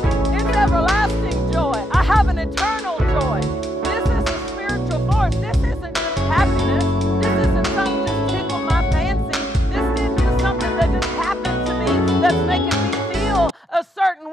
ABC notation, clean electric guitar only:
X:1
M:4/4
L:1/16
Q:1/4=71
K:F#m
V:1 name="Clean electric guitar"
z16 | z12 [Be] [Gc]2 [EA]- | [EA]4- [EA] [FB] [EA] [FB] [Gc] [cf]6 z | z6 [cf] [A^d] [Gc] [FB] [EA] [CG]4- [CG] |]